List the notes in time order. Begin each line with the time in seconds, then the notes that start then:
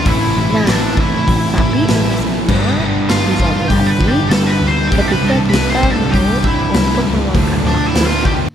0.04 A1 A2 E3 A3 E5, kick, open hi-hat
0.08 C4 E4 A4
0.35 A1 A2 E3 A3
0.67 A1 A2 E3 A3 D4 D5, snare, open hi-hat
0.97 A2 E3 A3 E4 E5, kick
1.26 A1 A2 E3 A3, kick, open hi-hat
1.56 A1 A2 E3 A3, kick
1.87 A1 A2 E3 A3, snare, open hi-hat
2.17 A1 A2 E3 A3
2.48 G1 G2 D3 G3 B3 D4, kick, crash
2.52 G4
2.79 G1 G2 D3 G3
3.09 G1 G2 D3 G3 F4 F5, snare, open hi-hat
3.40 G2 D3 G3, kick
3.68 G1 G2 D3 G3 G4 G5, kick, open hi-hat
3.86 B4 B5
4.01 G1 G2 D3 G3, kick
4.08 G4 G5
4.29 G1 G2 D3 G3 A4 A5, snare, open hi-hat
4.47 B5
4.52 B4
4.61 D2 G2 D3 G3
4.68 C5 C6
4.88 C2 G5
4.92 C2 G2 C3 G3 D4 G4, kick, open hi-hat
5.08 B5
5.12 B4
5.22 C2 G2 C3
5.28 A5
5.32 A4
5.49 C2 B5
5.53 G2 C3 B4, snare, open hi-hat
5.70 C6
5.74 C5
5.83 C2 G2 C3, kick
5.91 A4 A5
6.11 C2 G2 C3 G4 G5, kick, open hi-hat
6.43 C2 G2 C3 E5, kick
6.47 E4
6.73 C2 G2 C3, snare, open hi-hat
7.03 C2 C#2 G2 C3
7.33 D2 A2 D3 F3 A3, kick, open hi-hat
7.38 D4
7.63 D2 A2 D3 D5
7.68 D4
7.86 E4 E5
7.94 D2 A2 D3, snare, open hi-hat
8.05 F4 F5
8.25 D2 A2 D3 G4 G5, kick